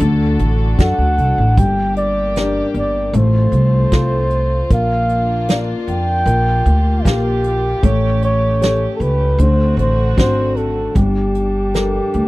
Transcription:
0.00 0.35 D2 loud
0.00 1.53 D3 medium
0.00 1.55 D3 medium
0.00 3.11 D4 medium
0.00 1.57 F#4 medium
0.00 1.55 A4 medium
0.00 closed hi-hat medium
0.39 0.74 A1 medium
0.39 closed hi-hat medium
0.78 0.96 F#2 medium
0.78 1.55 D4 soft
0.78 1.55 F#4 soft
0.78 1.56 A4 medium
0.78 1.60 F#5 loud
0.78 kick medium
0.78 snare medium
0.78 closed hi-hat medium
0.98 1.16 D2 medium
1.18 1.36 C2 medium
1.18 closed hi-hat medium
1.38 1.56 A1 medium
1.57 2.59 G1 medium
1.57 3.11 G3 medium
1.57 3.13 A#3 medium
1.57 3.13 G4 medium
1.57 1.96 G5 loud
1.57 kick medium
1.57 closed hi-hat medium
1.96 2.71 D5 medium
1.96 closed hi-hat soft
2.36 3.13 D4 soft
2.36 3.13 G4 soft
2.36 3.13 A#4 medium
2.36 snare medium
2.36 closed hi-hat medium
2.74 3.09 G1 medium
2.74 3.13 D5 medium
2.74 closed hi-hat soft
3.13 3.48 A1 loud
3.13 4.69 A3 medium
3.13 4.67 A3 medium
3.13 4.69 C4 medium
3.13 7.79 F4 medium
3.13 closed hi-hat medium
3.17 4.68 C5 medium
3.52 3.86 C2 medium
3.52 closed hi-hat soft
3.92 4.60 C2 medium
3.92 4.69 F4 soft
3.92 4.69 A4 soft
3.92 4.69 C5 medium
3.92 kick medium
3.92 snare medium
3.92 closed hi-hat medium
4.30 closed hi-hat soft
4.70 5.72 A#1 medium
4.70 6.23 A#3 medium
4.70 6.26 A#3 medium
4.70 6.26 D4 medium
4.70 5.59 F5 medium
4.70 kick medium
4.70 closed hi-hat medium
5.09 closed hi-hat soft
5.48 6.25 F4 soft
5.48 6.25 A#4 soft
5.48 6.25 D5 medium
5.48 snare medium
5.48 closed hi-hat medium
5.88 6.22 F2 medium
5.88 7.10 G5 loud
5.88 closed hi-hat medium
6.26 6.60 A#1 loud
6.26 7.79 A#3 medium
6.26 7.82 A#3 medium
6.26 9.37 G4 medium
6.26 closed hi-hat medium
6.66 7.00 D2 medium
6.66 closed hi-hat soft
7.05 7.73 A#1 medium
7.05 7.81 G4 soft
7.05 7.81 A#4 soft
7.05 7.81 F5 medium
7.05 kick medium
7.05 snare medium
7.05 closed hi-hat medium
7.09 7.86 G4 medium
7.44 closed hi-hat soft
7.83 8.85 A1 medium
7.83 10.93 A3 medium
7.83 9.36 A3 medium
7.83 9.39 C#4 medium
7.83 8.23 C#5 medium
7.83 kick medium
7.83 closed hi-hat medium
8.22 8.91 C#5 medium
8.22 closed hi-hat soft
8.61 9.37 G4 soft
8.61 9.38 A4 soft
8.61 9.38 C#5 medium
8.61 snare medium
8.61 closed hi-hat medium
8.96 9.03 A4 medium
9.00 9.34 C#2 medium
9.00 9.43 B4 medium
9.00 closed hi-hat soft
9.38 9.73 D2 loud
9.38 10.94 D3 medium
9.38 10.92 D3 medium
9.38 10.94 C4 medium
9.38 10.94 F#4 medium
9.38 9.78 C5 medium
9.38 closed hi-hat medium
9.77 10.12 A1 medium
9.77 10.15 C5 medium
9.77 closed hi-hat soft
10.17 10.85 G#1 medium
10.17 10.94 C4 soft
10.17 10.94 D4 soft
10.17 10.94 F#4 medium
10.17 10.58 C5 medium
10.17 kick medium
10.17 snare medium
10.17 closed hi-hat medium
10.56 10.98 A4 medium
10.56 closed hi-hat soft
10.95 11.97 G1 medium
10.95 12.28 G3 medium
10.95 12.28 D4 medium
10.95 12.28 G4 medium
10.95 kick medium
10.95 closed hi-hat medium
11.35 closed hi-hat soft
11.74 12.28 G4 soft
11.74 12.28 A4 soft
11.74 12.28 A#4 medium
11.74 snare medium
11.74 closed hi-hat medium
12.13 12.28 D2 medium
12.13 closed hi-hat soft

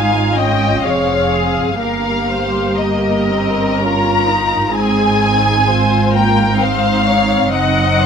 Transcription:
0.00 0.81 G#1 soft
0.00 0.81 G#2 soft
0.00 0.35 D#4 soft
0.00 0.83 F4 soft
0.00 0.37 F5 medium
0.00 0.36 G#5 medium
0.36 0.85 C#4 soft
0.36 0.85 D#5 medium
0.36 0.84 G5 medium
0.84 1.79 F1 soft
0.84 1.79 F2 soft
0.84 1.80 C4 soft
0.84 1.80 G#4 soft
0.84 1.33 C#5 medium
0.84 1.77 F5 medium
1.33 1.80 G#4 soft
1.79 4.70 G1 medium
1.79 4.70 G2 medium
1.79 2.75 A#3 soft
1.79 3.75 G4 soft
1.79 2.27 A#4 soft
1.79 2.74 F5 medium
2.29 2.77 C5 medium
2.76 3.27 A#3 soft
2.76 4.74 A#4 medium
2.76 3.79 D#5 medium
3.29 3.80 C4 soft
3.78 4.27 C#4 soft
3.78 4.74 F4 soft
3.78 4.73 A#5 medium
4.27 4.73 D#4 medium
4.73 7.50 G#1 medium
4.73 7.51 G#2 medium
4.73 5.66 C4 medium
4.73 5.20 D#4 medium
4.73 5.66 G#4 medium
4.73 6.15 G#5 medium
5.21 5.67 D#4 soft
5.68 6.14 C4 soft
5.68 6.62 F4 soft
5.68 6.15 C5 medium
6.14 6.60 A#3 medium
6.14 6.61 A#4 medium
6.14 6.60 G5 medium
6.62 8.05 C4 medium
6.62 7.53 D#4 medium
6.62 7.08 C5 medium
6.62 7.55 F5 medium
7.08 7.54 C#5 medium
7.54 8.05 F#1 medium
7.54 8.05 F#2 medium
7.54 8.05 D#4 medium
7.54 8.00 D#5 medium
7.54 8.05 F#5 medium
8.01 8.05 C5 medium

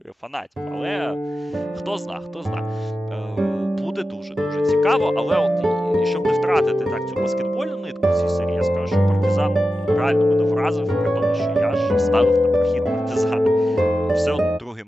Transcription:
0.56 1.50 D3 soft
1.53 2.41 F3 soft
1.53 2.41 D4 soft
2.45 3.34 A2 soft
3.37 4.34 G3 soft
3.37 4.34 C#4 soft
4.37 5.31 D3 soft
4.37 4.68 A4 medium
4.69 5.00 A#4 medium
5.00 5.31 C5 medium
5.31 6.21 F3 soft
5.31 6.21 D4 soft
5.31 5.62 D5 medium
5.64 5.94 A4 medium
5.94 6.24 A#4 medium
6.25 7.13 C3 medium
6.25 6.54 A4 medium
6.56 6.85 G4 medium
6.86 7.15 A#4 medium
7.16 8.00 G3 soft
7.16 8.00 E4 soft
7.16 8.00 C5 medium
8.03 8.90 F2 medium
8.03 8.88 A3 soft
8.03 8.89 F4 soft
8.03 8.59 D5 medium
8.61 8.91 C5 medium
8.91 9.86 G2 soft
8.91 9.84 F3 soft
8.91 9.85 D4 soft
8.91 9.22 A#4 medium
9.23 9.54 C5 medium
9.55 9.87 D5 medium
9.88 10.87 A2 soft
9.88 10.87 F3 soft
9.88 10.87 D4 soft
9.88 10.86 A4 medium
10.89 11.88 A2 soft
10.89 11.87 E3 soft
10.89 11.88 C#4 soft
10.89 11.07 A#4 medium
11.06 11.22 C#5 medium
11.22 11.39 D5 medium
11.40 11.55 E5 medium
11.56 11.72 D5 medium
11.73 11.90 C#5 medium
11.90 12.84 E2 soft
11.90 12.83 G#3 soft
11.90 12.83 D4 soft
11.90 12.21 B4 medium
12.22 12.53 C5 medium
12.54 12.85 D5 medium
12.86 13.78 A2 soft
12.86 13.76 A3 soft
12.86 13.76 C4 soft
12.86 13.17 E5 medium
13.16 13.47 A4 medium
13.46 13.78 A#4 medium
13.77 14.59 F2 soft
13.77 14.59 A3 soft
13.77 14.59 D#4 soft
13.77 14.09 C5 medium
14.09 14.38 D5 medium
14.39 14.59 D#5 medium

